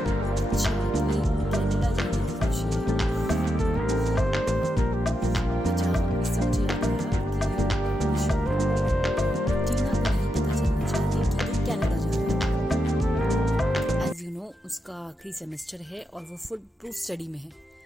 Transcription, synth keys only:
X:1
M:4/4
L:1/16
Q:"Swing 16ths" 1/4=102
K:Gm
V:1 name="Synth keys"
[G,B,DFB]3 [G,B,DFB]3 [G,B,DFB]4 [G,B,DFB]3 [G,B,DFd]3 | [G,A,CEA]3 [G,A,CEA]3 [G,A,CEA]4 [G,A,CEA]3 [G,A,CEd]3 | [G,B,DFB]3 [G,B,DFB]3 [G,B,DFB]4 z [G,B,DFc]2 [G,B,DFB] [G,B,DFB]2 | [G,B,DFB]3 [G,B,DFB]3 [G,B,DFB]4 [G,B,DFB]3 [G,B,DFd]3 |
[G,B,DFB]3 [G,B,DFB]3 [G,B,DFB]4 [G,B,DFB]3 [G,B,DFd]3 | [G,A,CEA]3 [G,A,CEA]3 [G,A,CEA]4 [G,A,CEA]3 [G,A,CEd]3 |]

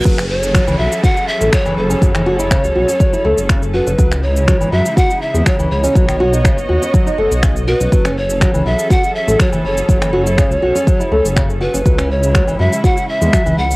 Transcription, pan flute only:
X:1
M:4/4
L:1/8
Q:1/4=122
K:F#dor
V:1 name="Pan flute"
B c2 e f e c c- | c6- c B- | B c2 e f e c c- | c6 z B- |
B c2 e f e c c- | c6- c B- | B c2 e f e2 f |]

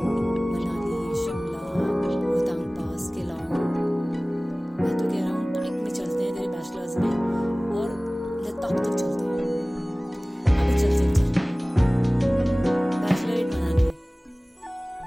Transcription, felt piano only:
X:1
M:4/4
L:1/16
Q:"Swing 16ths" 1/4=69
K:Cblyd
V:1 name="Felt piano"
[E,,G,B,DFA]8 [G,A,CE=GA]8 | [F,CDEGA]6 [^F,=B,^C^D=B]8- [F,B,CDB]2 | [E,,G,B,DFA]8 [G,A,CEGA]8 | [F,CDEA]6 [^F,=B,^C^D^A]4 [F,B,CD^F]4- [F,B,CDF] z |]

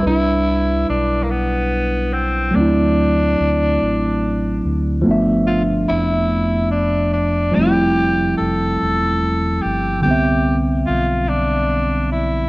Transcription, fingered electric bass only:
X:1
M:6/8
L:1/8
Q:3/8=48
K:C
V:1 name="Fingered electric bass" clef=bass
C,,2 B,,,4 | D,,2 D,, A,,,2 D,, | G,,,2 F,,,4 | F,,,2 F,,, E,,,2 G,,, |
C,,2 B,,,4 |]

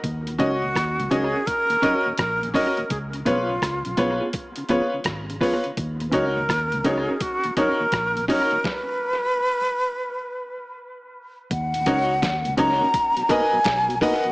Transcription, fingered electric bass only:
X:1
M:4/4
L:1/16
Q:"Swing 16ths" 1/4=84
K:Ebm
V:1 name="Fingered electric bass" clef=bass
E,,2 D,,2 E,, D,, D,, z4 z B,,,2 z2 | D,,2 C,,2 D,, C,, C,, z4 z A,,,2 z2 | E,,2 D,,2 E,, D,, D,, z4 z B,,,2 z2 | z16 |
E,,2 D,,2 E,, D,, D,, z4 z =B,,,2 z2 |]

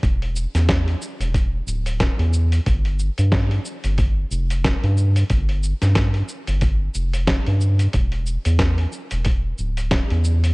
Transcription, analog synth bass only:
X:1
M:4/4
L:1/16
Q:"Swing 16ths" 1/4=91
K:Flyd
V:1 name="Analog synth bass" clef=bass
E,,,3 E,,3 z E,,,3 D,,,3 E,,3 | G,,,3 G,,3 z G,,,3 F,,,3 G,,3 | G,,,3 G,,3 z G,,,3 F,,,3 G,,3 | E,,,3 E,,3 z E,,,3 D,,,3 E,,3 |]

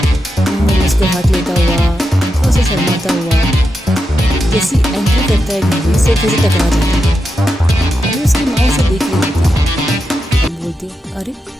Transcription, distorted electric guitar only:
X:1
M:4/4
L:1/16
Q:"Swing 16ths" 1/4=137
K:Dmix
V:1 name="Distorted electric guitar" clef=bass
D, z4 z F, C, z F, z2 F, z F, C, | D, z3 F, z2 C, D, C, F, z3 A, C, | D, z4 z F, C, z F, z2 F, z F, C, | D, z3 F, z2 C, D, C, D, D, z2 F, C, |
E, z4 z A, D, z A, z2 G, z A, D, | E, z3 G, z2 D, E, D, G, z3 B, D, |]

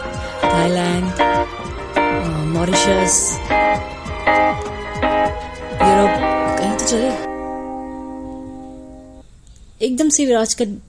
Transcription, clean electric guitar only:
X:1
M:4/4
L:1/16
Q:"Swing 16ths" 1/4=78
K:Cm
V:1 name="Clean electric guitar"
z2 [DFB] z3 [DFB] z3 [DFB] z3 [DFB] [DFB] | z2 [CEA] z3 [CEA] z3 [CEA] z3 [CEA] [CEA] | [CEG]16 |]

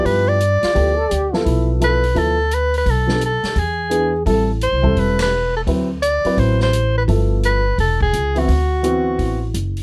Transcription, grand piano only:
X:1
M:4/4
L:1/8
Q:"Swing" 1/4=171
K:Ddor
V:1 name="Grand piano"
[F,B,EG]2 z2 [F,B,EA] z2 [F,B,EA]- | [F,B,EA]2 [F,B,EA] z [F,B,EA] z3 | z [F,B,DA] z4 [E,B,D^G] z | [G,CEA] z2 [G,CEA]3 z2 |
[^F,CEB] z2 [F,CEB]3 z2 | [F,B,EA]3 z4 [E,B,CE] | z2 [E,B,C^F]3 z3 |]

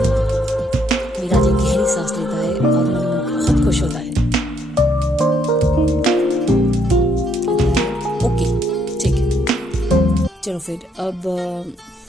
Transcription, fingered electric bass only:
X:1
M:4/4
L:1/16
Q:"Swing 16ths" 1/4=70
K:Cm
V:1 name="Fingered electric bass" clef=bass
A,,,3 z3 C,,2 z8 | C,,2 z B,,, z2 C,,2 z2 D,,2 z2 B,,,2- | B,,,2 z C,, z2 B,,,2 z2 C,,2 z2 E,,2 |]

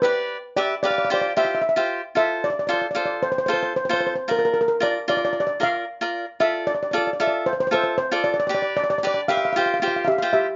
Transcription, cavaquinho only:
X:1
M:4/4
L:1/16
Q:1/4=114
K:F
V:1 name="Cavaquinho"
[G=Bd]2 z2 [GBe] z [GBf]2 [FGc]2 [FGc]2 z [FGc]2 z | [FAc]2 z2 [FAc] z [FAc]2 z2 [FAc]2 z [FAc]2 z | [FBd]2 z2 [FBd] z [FBd]2 z2 [FBd]2 z [FBd]2 z | [FAd]2 z2 [FAd] z [FAe]2 z2 [FAe]2 z [FAd]2 z |
[G=Bd]2 z2 [GBd] z [GBe]2 [FGc]2 [FGc]2 z [FGc]2 z |]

